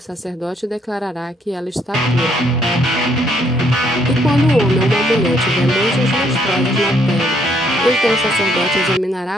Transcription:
1.95 distorted electric guitar E2 B2
2.06 distorted electric guitar E2 B2
2.18 distorted electric guitar B2 F#3
2.28 distorted electric guitar E2 B2
2.39 distorted electric guitar E2 B2
2.62 distorted electric guitar A#2 F3
2.74 distorted electric guitar E2 B2
2.83 distorted electric guitar A2 E3
2.95 distorted electric guitar E2 B2
3.05 distorted electric guitar E2 B2
3.17 distorted electric guitar E2 B2
3.27 distorted electric guitar D3 A3
3.39 distorted electric guitar E2 B2
3.59 distorted electric guitar E2 B2
3.72 distorted electric guitar E3 B3
3.83 distorted electric guitar E2 B2
3.95 distorted electric guitar E2 B2
4.05 distorted electric guitar E2 B2
4.16 distorted electric guitar E2 B2
4.28 distorted electric guitar E2 B2
4.38 distorted electric guitar E2 B2
4.49 muted distorted electric guitar stroke
4.60 distorted electric guitar E2 B2
4.70 distorted electric guitar E2 B2
4.81 distorted electric guitar E2 B2
4.91 distorted electric guitar D3 A3 D4
5.14 distorted electric guitar E2 B2
5.25 distorted electric guitar E2 B2
5.38 distorted electric guitar B2 F#3
5.47 distorted electric guitar C3 G3
5.58 distorted electric guitar C3 G3
5.69 distorted electric guitar G3 D4
5.80 distorted electric guitar C3 G3
5.91 distorted electric guitar C3 G3
6.13 distorted electric guitar F#3 C#4
6.24 distorted electric guitar C3 G3
6.36 distorted electric guitar E3 B3
6.46 distorted electric guitar C3 G3
6.56 distorted electric guitar C3 G3
6.66 distorted electric guitar C3 G3
6.76 distorted electric guitar A3 E4
6.87 distorted electric guitar C3 G3
7.09 distorted electric guitar C3 G3
7.19 distorted electric guitar D3 A3 D4
7.43 distorted electric guitar E3 B3 E4
7.67 distorted electric guitar C3 G3
7.77 distorted electric guitar F#3 C#4
7.87 distorted electric guitar G3 D4 G4
8.08 distorted electric guitar D3 A3 D4
8.31 distorted electric guitar A3 E4 A4
8.54 distorted electric guitar C3 G3
8.64 distorted electric guitar D3 A3 D4
8.87 distorted electric guitar C3 G3

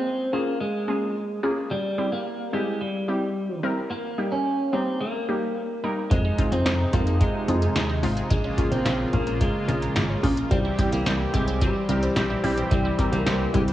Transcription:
Already playing: clean electric guitar C4
0.33 clean electric guitar A#3, synth pluck A#3 C#4 F4 G#4
0.60 clean electric guitar G#3
0.88 synth pluck A#3 C#4 F4 G#4
1.43 synth pluck A#3 C#4 F4 G#4
1.71 clean electric guitar G3
1.98 synth pluck G3 C4 E4 G4
2.12 clean electric guitar A#3
2.53 synth pluck G3 C4 E4 G4, clean electric guitar G#3
2.81 clean electric guitar G3
3.08 synth pluck G3 C4 E4 G4
3.63 synth pluck G3 C4 E4 A#4
3.91 clean electric guitar A#3
4.18 synth pluck G3 A#3 D#4 G4
4.32 clean electric guitar C#4
4.73 synth pluck G3 A#3 D#4 G4, clean electric guitar C4
5.01 clean electric guitar A#3
5.28 synth pluck G3 A#3 D#4 G4
5.83 synth pluck G3 A#3 D#4 A#4
6.11 fm bass F2, analog synth pad C3 F3 G#3 D#4, clean electric guitar G#3, synth arpeggio sound G#3, kick, closed hi-hat
6.25 synth arpeggio sound D#4
6.38 synth pluck G#3 C4 D#4 F4, synth arpeggio sound F4, kick, closed hi-hat
6.52 fm bass F2, clean electric guitar C4, synth arpeggio sound G#4, closed hi-hat
6.66 fm bass F2, synth arpeggio sound G#3, snare, closed hi-hat
6.93 fm bass F2, synth pluck G#3 C4 D#4 F4, clean electric guitar A#3, synth arpeggio sound F4, kick, closed hi-hat
7.07 synth arpeggio sound G#4, closed hi-hat
7.21 clean electric guitar G#3, synth arpeggio sound G#3, kick, closed hi-hat
7.48 fm bass F2, synth pluck G#3 C4 D#4 F4, synth arpeggio sound F4, closed hi-hat
7.62 synth arpeggio sound G#4, closed hi-hat
7.76 fm bass D#2, synth arpeggio sound G#3, snare, closed hi-hat
7.90 synth arpeggio sound D#4
8.03 fm bass G#1, synth pluck G#3 C4 D#4 F4, synth arpeggio sound F4, open hi-hat
8.17 synth arpeggio sound G#4, closed hi-hat
8.31 fm bass A#1, analog synth pad C#3 A#3 F4, clean electric guitar G#3, synth arpeggio sound A#3, kick, closed hi-hat
8.45 synth arpeggio sound C#4
8.58 synth pluck G#3 A#3 C#4 F4, synth arpeggio sound G#4, kick, closed hi-hat
8.72 fm bass A#1, clean electric guitar C4, synth arpeggio sound A#4, closed hi-hat
8.86 fm bass A#1, synth arpeggio sound A#3, snare, closed hi-hat
9.13 fm bass A#1, synth pluck G#3 A#3 C#4 F4, clean electric guitar A#3, synth arpeggio sound G#4, kick, closed hi-hat
9.27 synth arpeggio sound A#4, closed hi-hat
9.41 clean electric guitar G#3, synth arpeggio sound A#3, kick, closed hi-hat
9.69 fm bass A#1, synth pluck G#3 A#3 C#4 F4, synth arpeggio sound G#4, closed hi-hat
9.82 synth arpeggio sound A#4, closed hi-hat
9.96 fm bass G#1, synth arpeggio sound A#3, snare, closed hi-hat
10.10 synth arpeggio sound C#4
10.23 fm bass A#1, synth pluck G#3 A#3 C#4 F4, synth arpeggio sound G#4, kick, open hi-hat
10.37 synth arpeggio sound A#4, closed hi-hat
10.51 fm bass C2, analog synth pad E3 G3 C4 G4, clean electric guitar G3, synth arpeggio sound C4, kick, closed hi-hat
10.65 synth arpeggio sound E4
10.79 synth pluck G3 C4 E4 G4, synth arpeggio sound G4, kick, closed hi-hat
10.92 fm bass C2, clean electric guitar A#3, synth arpeggio sound C5, closed hi-hat
11.06 fm bass C2, synth arpeggio sound C4, snare, closed hi-hat
11.34 fm bass C2, synth pluck G3 C4 E4 G4, clean electric guitar G#3, synth arpeggio sound G4, kick, closed hi-hat
11.47 synth arpeggio sound C5, closed hi-hat
11.61 clean electric guitar G3, synth arpeggio sound C4, kick, closed hi-hat
11.89 fm bass C2, synth pluck G3 C4 E4 A#4, synth arpeggio sound G4, closed hi-hat
12.03 synth arpeggio sound C5, closed hi-hat
12.16 fm bass A#1, synth arpeggio sound C4, snare, closed hi-hat
12.30 synth arpeggio sound E4
12.44 fm bass A#1, synth pluck G3 C4 E4 G4, synth arpeggio sound G4, open hi-hat
12.58 synth arpeggio sound C5, closed hi-hat
12.71 fm bass C2, clean electric guitar G3, synth arpeggio sound C4, kick, closed hi-hat
12.85 synth arpeggio sound E4
12.99 synth pluck G3 C4 E4 A#4, synth arpeggio sound G4, kick, closed hi-hat
13.12 fm bass C2, clean electric guitar A#3, synth arpeggio sound C5, closed hi-hat
13.26 fm bass C2, synth arpeggio sound C4, snare, closed hi-hat
13.54 fm bass C2, synth pluck G3 C4 E4 G4, clean electric guitar G#3, synth arpeggio sound G4, kick, closed hi-hat
13.68 synth arpeggio sound C5, closed hi-hat

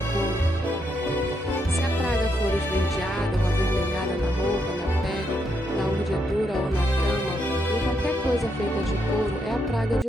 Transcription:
Already playing: upright bass A1, tine electric piano A2, tonewheel organ E3 G3 A3 C#4 G4, string section E4 G4 C#5
0.21 tine electric piano C#4 E4 G4 A4 E5
0.39 upright bass E2
0.63 tine electric piano C#4 E4 G4 A4 E5, string section B4
0.81 upright bass D2, tonewheel organ D3 F#3 C4 F#4, tine electric piano D3, string section F#4 B4
1.06 upright bass C2, tine electric piano C4 D4 F#4 A4 D5
1.23 upright bass F#2
1.48 upright bass F2, tine electric piano C4 D4 F#4 A4 C5, string section A4
1.57 string section D5
1.65 upright bass E2, tine electric piano E3, tonewheel organ G3 B3 E4, string section G4 B4 D5
1.91 tine electric piano E4 G4 B4, string section G4 B4 E5
2.07 upright bass B1
2.33 tine electric piano E4 G4 A4
2.49 upright bass D2, tine electric piano D3, tonewheel organ D3 A3 C4, string section G4 A4 D5
2.75 upright bass E2, tine electric piano C4 E4 G4 A4 D5
2.91 upright bass A1
3.17 upright bass G#1, tine electric piano C4 E4 G4 A4 D5
3.34 upright bass G1, tine electric piano G2, tonewheel organ B3 F#4, string section F#4 B4 D5
3.60 tine electric piano B3 F#4 G4 A4 D5
3.76 upright bass D2
4.02 tine electric piano B3 F#4 G4 A4 D5, string section B4
4.19 upright bass B1, string section D4 F#4 B4
4.43 upright bass F#1, tine electric piano B3 F#4 G4 A4 B4
4.61 upright bass E2
4.86 upright bass D#2, tine electric piano B3 F#4 G4 A4 B4, string section A4
5.03 upright bass D2, tine electric piano D3, tonewheel organ F#3 C4 E4, string section E4 F#4 C5
5.28 tine electric piano C4 E4 F#4 A4 D5, string section B4
5.45 upright bass A1, string section E4 F#4 B4
5.70 tine electric piano C4 E4 F#4 A4 D5
5.87 upright bass E2
6.12 upright bass C2, tine electric piano C4 E4 F#4 A4 D5
6.30 upright bass D2
6.54 upright bass C#2, tine electric piano C4 E4 F#4 A4 D5
6.71 upright bass C2, tine electric piano C3, tonewheel organ E3 G3 G4, string section E4 G4 C5
6.96 tine electric piano C4 E4 G4 B4 E5
7.14 upright bass D2
7.39 tine electric piano C4 E4 G4 B4 E5, string section E4 G4 B4
7.56 upright bass E2
7.81 upright bass C2, tine electric piano C4 E4 G4 B4 D5
7.98 upright bass E2, string section E4 G4 B4
8.24 upright bass D#2, tine electric piano C4 E4 G4 B4 E5
8.41 upright bass D2, tonewheel organ D3 F#3 A3 F#4, tine electric piano D3, string section A3 C4 F#4
8.66 tine electric piano C4 D4 F#4 A4 D5
8.83 upright bass A1
9.08 tine electric piano C4 D4 F#4 A4 D5
9.25 upright bass C2
9.50 upright bass B1, tine electric piano C4 D4 F#4 A4 D5
9.67 upright bass A1
9.92 upright bass G#1, tine electric piano C4 D4 F#4 A4 C5

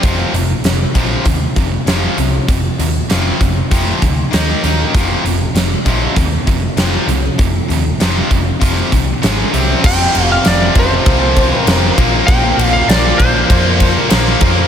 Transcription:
0.03 picked electric bass F1, distorted electric guitar F2 C3 F3, kick, closed hi-hat
0.33 picked electric bass F1, distorted electric guitar F2 C3, closed hi-hat
0.64 picked electric bass F1, distorted electric guitar F2 C3, snare, closed hi-hat
0.95 picked electric bass A#1, distorted electric guitar F2 C3 F3, kick, closed hi-hat
1.25 picked electric bass D#2, distorted electric guitar F2 C3, kick, closed hi-hat
1.56 picked electric bass F1, distorted electric guitar F2 C3, kick, closed hi-hat
1.86 picked electric bass F1, distorted electric guitar F2 C3 F3, snare, closed hi-hat
2.18 picked electric bass C2, distorted electric guitar F2 C3, closed hi-hat
2.48 picked electric bass F1, distorted electric guitar F2 C3, kick, closed hi-hat
2.79 picked electric bass D#2, distorted electric guitar F2 C3, closed hi-hat
3.10 picked electric bass F1, distorted electric guitar F2 C3 F3, snare, closed hi-hat
3.40 picked electric bass F1, distorted electric guitar F2 C3, kick, closed hi-hat
3.71 picked electric bass F1, distorted electric guitar F2 C3 F3, kick, closed hi-hat
4.02 picked electric bass D2, distorted electric guitar F2 C3, kick, closed hi-hat
4.33 picked electric bass D#2, distorted electric guitar D#3 A#3 D#4, snare, closed hi-hat
4.63 picked electric bass D#2, distorted electric guitar D#3 A#3 D#4, closed hi-hat
4.94 picked electric bass F1, distorted electric guitar F2 C3 F3, kick, closed hi-hat
5.24 picked electric bass F1, distorted electric guitar F2 C3, closed hi-hat
5.54 picked electric bass F1, distorted electric guitar F2, snare, closed hi-hat
5.58 distorted electric guitar C3
5.86 picked electric bass A#1, distorted electric guitar F2 C3 F3, kick, closed hi-hat
6.16 picked electric bass D#2, distorted electric guitar F2 C3, kick, closed hi-hat
6.47 picked electric bass F1, distorted electric guitar F2 C3, kick, closed hi-hat
6.76 picked electric bass F1, distorted electric guitar F2 C3 F3, snare, closed hi-hat
7.07 picked electric bass C2, distorted electric guitar F2 C3, closed hi-hat
7.39 picked electric bass F1, distorted electric guitar F2 C3, kick, closed hi-hat
7.69 picked electric bass D#2, distorted electric guitar F2 C3, closed hi-hat
8.00 picked electric bass F1, distorted electric guitar F2 C3 F3, snare, closed hi-hat
8.30 picked electric bass F1, distorted electric guitar F2 C3, kick, closed hi-hat
8.62 picked electric bass F1, distorted electric guitar F2 C3 F3, kick, closed hi-hat
8.92 picked electric bass C2, distorted electric guitar F2 C3, kick, closed hi-hat
9.22 picked electric bass G#1, distorted electric guitar G#2 D#3 G#3, snare, closed hi-hat
9.53 picked electric bass C2, distorted electric guitar C3 G3 C4, closed hi-hat
9.83 picked electric bass F1, distorted electric guitar F2 C3 F3, tonewheel organ F3 C4 G4, lead electric guitar G5, kick, crash
10.15 picked electric bass F1, ride
10.32 lead electric guitar F5
10.45 picked electric bass F1, distorted electric guitar F2 C3 F3, lead electric guitar D5, snare, ride
10.75 picked electric bass F1, distorted electric guitar F2 C3 F3, kick, ride
10.79 lead electric guitar C5
11.06 picked electric bass C2, distorted electric guitar F2 C3 F3, kick, ride
11.36 kick, ride
11.58 lead electric guitar A#4
11.67 picked electric bass F1, distorted electric guitar F2 C3 F3, snare, ride
11.95 picked electric bass A#1, distorted electric guitar A#2 F3, tonewheel organ A#3 F4 C5, kick, ride
11.99 distorted electric guitar A#3
12.27 picked electric bass A#1, distorted electric guitar A#2 F3, lead electric guitar G5, kick, ride
12.32 distorted electric guitar A#3
12.57 picked electric bass A#1, ride
12.73 lead electric guitar F5
12.88 picked electric bass A#1, distorted electric guitar A#2 F3 A#3, lead electric guitar D5, snare, ride
13.18 picked electric bass A#1, distorted electric guitar A#2 F3 A#3, lead electric guitar C5, kick, ride
13.50 picked electric bass F2, distorted electric guitar A#2 F3 A#3, kick, ride
13.80 kick, ride
13.99 lead electric guitar A#4
14.10 picked electric bass A#1, distorted electric guitar A#2 F3 A#3, snare, ride
14.41 picked electric bass F2, distorted electric guitar A#2 F3 A#3, kick, ride

